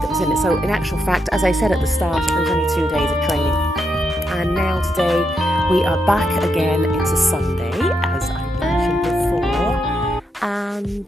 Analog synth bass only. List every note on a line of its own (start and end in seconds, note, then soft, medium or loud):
0.11 0.46 G#1 medium
0.52 0.87 G#1 medium
0.91 1.27 G#1 loud
1.32 1.68 G#1 medium
1.72 2.08 D2 loud
2.12 2.48 D#2 medium
2.53 2.89 D#2 medium
2.94 3.30 D#2 medium
3.35 3.71 D#2 medium
3.76 4.11 D#2 loud
4.16 4.52 D#2 loud
4.56 4.92 D#2 loud
4.97 5.33 D#2 medium
5.37 5.73 F2 medium
5.78 6.14 F2 medium
6.18 6.54 F2 medium
6.58 6.94 F2 medium
7.00 7.35 F2 loud
7.40 7.76 F2 loud
7.81 8.17 F2 loud
8.21 8.57 A1 loud
8.62 8.97 A#1 loud
9.03 9.38 A#1 loud
9.43 9.79 A#1 medium
9.84 10.20 A#1 medium